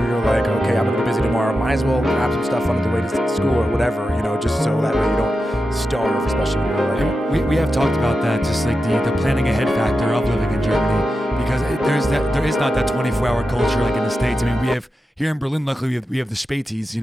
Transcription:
0.00 2.01 C3 medium
0.00 0.14 G#3 loud
0.00 2.01 A#3 medium
0.00 0.18 C4 loud
0.00 0.15 D#4 medium
0.00 0.16 G4 loud
0.00 2.01 G4 medium
0.00 0.16 A#4 loud
0.23 0.41 C2 medium
0.23 0.90 G#3 medium
0.23 0.90 C4 medium
0.23 0.91 D#4 medium
0.23 0.91 G4 medium
0.27 0.92 C5 loud
0.47 0.57 G#2 medium
0.47 0.60 C4 medium
0.47 0.59 D#4 medium
0.61 0.89 G2 medium
0.61 0.83 D#4 medium
0.61 0.82 G4 medium
0.85 0.96 F4 medium
0.85 0.96 G#4 medium
0.94 1.95 G#3 medium
0.94 1.95 C4 medium
0.94 1.96 D#4 medium
0.94 1.19 F4 medium
0.94 1.96 G4 medium
0.99 1.97 A#4 medium
1.20 1.29 C2 medium
1.20 2.01 C4 medium
1.20 2.01 D#4 medium
1.56 1.66 A#1 medium
1.69 2.05 C#2 medium
2.03 2.33 D#2 loud
2.03 4.90 C#3 medium
2.03 2.12 G3 medium
2.03 3.04 C#4 medium
2.03 4.90 D#4 medium
2.03 3.04 D#4 medium
2.03 4.91 F4 medium
2.03 3.05 F4 loud
2.08 3.07 G#3 loud
2.08 3.06 A#4 loud
2.65 3.03 F2 medium
3.12 3.79 G#3 medium
3.12 3.79 C#4 medium
3.12 3.80 D#4 medium
3.12 3.80 F4 medium
3.12 muted fingered electric bass stroke soft
3.16 3.81 A#4 medium
3.38 3.47 G2 medium
3.50 3.68 D#2 loud
3.73 3.83 C#2 medium
4.09 4.18 D#2 medium
4.23 4.44 G#4 medium
4.23 4.44 F5 medium
4.23 muted fingered electric bass stroke medium
4.46 4.55 D#2 medium
4.46 4.58 F4 medium
4.46 4.57 C#5 medium
4.58 4.86 D#3 loud
4.58 4.80 C#4 medium
4.58 4.80 A#4 medium
4.82 4.92 C4 medium
4.82 5.16 G#4 medium
4.92 5.22 G#1 loud
4.92 7.80 C3 medium
4.92 5.93 G#3 loud
4.92 14.74 G#3 medium
4.92 7.80 A#3 medium
4.92 5.93 C4 loud
4.92 5.93 D#4 medium
4.92 7.80 G4 medium
4.92 5.94 G4 medium
4.97 5.03 A4 loud
5.03 5.98 A#4 loud
5.53 5.91 A#1 medium
6.01 6.68 G#3 medium
6.01 6.10 A#3 medium
6.01 6.69 D#4 medium
6.01 6.70 G4 medium
6.01 muted fingered electric bass stroke soft
6.05 6.72 C4 medium
6.05 6.70 A#4 medium
6.26 6.36 C2 medium
6.26 6.39 C4 medium
6.26 6.38 D#4 medium
6.38 6.66 G#1 medium
6.38 6.62 D#4 medium
6.38 6.62 G4 medium
6.64 6.75 F4 medium
6.64 6.75 G#4 medium
6.73 7.73 G#3 medium
6.73 7.74 C4 medium
6.73 7.74 D#4 medium
6.73 7.75 G4 medium
6.77 6.98 F4 medium
6.77 7.76 C5 medium
6.98 7.08 G1 medium
6.98 7.81 C4 medium
6.98 7.80 D#4 medium
7.33 7.43 G1 medium
7.46 7.74 C#2 loud
7.80 8.11 D#2 loud
7.80 10.68 D#3 medium
7.80 8.81 G#3 loud
7.80 10.68 C#4 medium
7.80 8.82 C#4 medium
7.80 8.82 D#4 loud
7.80 10.68 F4 medium
7.80 8.83 F4 medium
7.85 8.83 A#4 loud
8.42 8.80 D#2 loud
8.89 9.56 G#3 medium
8.89 9.57 C#4 medium
8.89 9.58 D#4 medium
8.89 9.58 F4 medium
8.89 muted fingered electric bass stroke soft
8.94 9.59 A#4 loud
9.14 9.24 F2 medium
9.28 9.56 C#2 medium
9.62 9.71 G3 medium
9.62 10.63 C#4 medium
9.62 10.63 D#4 medium
9.62 10.64 F4 medium
9.67 10.66 G#3 medium
9.67 10.65 C#5 loud
9.87 9.97 C2 medium
10.02 10.23 F4 medium
10.02 10.23 G#4 medium
10.24 10.33 A#1 medium
10.24 10.59 C#4 medium
10.24 10.58 F4 medium
10.37 10.64 G1 medium
10.62 10.95 C4 medium
10.62 10.95 D#4 medium
10.71 11.01 G#1 loud
10.71 14.74 C3 medium
10.71 11.71 G#3 loud
10.71 10.80 A#3 medium
10.71 14.74 A#3 medium
10.71 11.72 D#4 loud
10.71 13.58 G4 medium
10.71 11.72 G4 loud
10.75 11.75 C4 loud
10.75 11.73 A#4 loud
11.31 11.69 A#1 medium
11.79 12.46 G#3 medium
11.79 12.46 C4 medium
11.79 12.47 D#4 medium
11.79 12.47 G4 medium
11.79 muted fingered electric bass stroke soft
11.83 12.48 A#4 loud
12.04 12.14 C2 medium
12.18 12.45 G#1 medium
12.50 13.51 G#3 medium
12.50 12.60 B3 medium
12.50 13.52 D#4 medium
12.50 13.53 G4 medium
12.55 13.55 C4 medium
12.55 13.53 A#4 loud
12.76 12.86 G1 medium
13.12 13.22 G#1 medium
13.26 13.54 G1 medium
13.59 13.90 G#1 loud
13.59 14.60 G#3 loud
13.59 13.69 A#3 medium
13.59 14.61 D#4 medium
13.59 14.61 G4 medium
13.59 14.74 G5 medium
13.64 14.63 C4 loud
13.64 14.62 A#4 loud
14.21 14.59 A#1 medium
14.68 14.74 G#3 medium
14.68 14.74 C4 medium
14.68 14.74 D#4 medium
14.68 muted fingered electric bass stroke soft

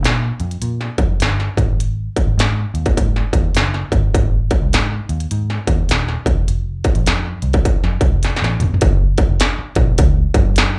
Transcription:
0.04 0.31 A#2 loud
0.04 snare loud
0.04 closed hi-hat medium
0.40 0.57 F2 medium
0.40 closed hi-hat medium
0.51 closed hi-hat medium
0.62 0.89 A#2 medium
0.62 closed hi-hat medium
0.81 snare soft
0.98 1.15 F2 medium
0.98 kick medium
0.98 closed hi-hat medium
1.20 1.47 G1 medium
1.20 snare loud
1.20 closed hi-hat medium
1.40 snare soft
1.57 2.08 G#1 medium
1.57 kick medium
1.57 closed hi-hat medium
1.80 closed hi-hat medium
2.16 kick medium
2.16 closed hi-hat medium
2.27 2.35 G#1 medium
2.38 2.64 G#2 loud
2.38 snare loud
2.38 closed hi-hat medium
2.74 2.91 D#2 medium
2.74 closed hi-hat medium
2.86 kick medium
2.86 closed hi-hat medium
2.97 3.24 G#2 medium
2.97 kick medium
2.97 closed hi-hat medium
3.16 snare soft
3.33 3.49 D#2 medium
3.33 kick medium
3.33 closed hi-hat medium
3.55 3.82 F#1 medium
3.55 snare loud
3.55 closed hi-hat medium
3.74 snare soft
3.92 4.08 G1 medium
3.92 kick medium
3.92 closed hi-hat medium
4.14 4.49 G#1 medium
4.14 kick loud
4.14 closed hi-hat medium
4.51 kick medium
4.51 closed hi-hat medium
4.62 4.75 C2 medium
4.73 5.00 G#2 loud
4.73 snare loud
4.73 closed hi-hat medium
5.09 5.25 D#2 medium
5.09 closed hi-hat medium
5.20 closed hi-hat medium
5.31 5.58 G#2 loud
5.31 closed hi-hat medium
5.50 snare soft
5.67 5.84 D#2 medium
5.67 kick medium
5.67 closed hi-hat medium
5.89 6.16 D#1 medium
5.89 snare loud
5.89 closed hi-hat medium
6.08 snare soft
6.26 6.42 E1 medium
6.26 kick medium
6.26 closed hi-hat medium
6.48 6.83 F1 medium
6.48 closed hi-hat medium
6.84 kick medium
6.84 closed hi-hat medium
6.95 7.04 A1 medium
6.95 closed hi-hat soft
7.06 7.33 F2 loud
7.06 snare loud
7.06 closed hi-hat medium
7.42 7.59 C2 medium
7.42 closed hi-hat medium
7.53 kick medium
7.53 closed hi-hat medium
7.65 kick medium
7.65 closed hi-hat medium
7.84 7.97 F2 medium
7.84 snare soft
8.01 8.09 C2 medium
8.01 kick medium
8.01 closed hi-hat medium
8.13 8.34 F1 medium
8.23 snare medium
8.23 closed hi-hat medium
8.36 snare medium
8.42 8.55 A1 medium
8.42 snare medium
8.60 8.76 F1 medium
8.60 closed hi-hat medium
8.60 floor tom medium
8.60 mid tom medium
8.74 floor tom medium
8.81 9.16 F#1 loud
8.81 kick loud
8.81 closed hi-hat medium
9.18 kick medium
9.18 closed hi-hat medium
9.29 9.37 F1 medium
9.40 snare loud
9.40 closed hi-hat medium
9.59 muted picked electric bass stroke soft
9.75 9.92 A#1 loud
9.75 kick medium
9.75 closed hi-hat medium
9.98 10.25 C#2 loud
9.98 kick medium
9.98 closed hi-hat loud
10.34 10.77 F#2 medium
10.34 kick loud
10.34 closed hi-hat medium
10.56 snare loud
10.56 closed hi-hat loud

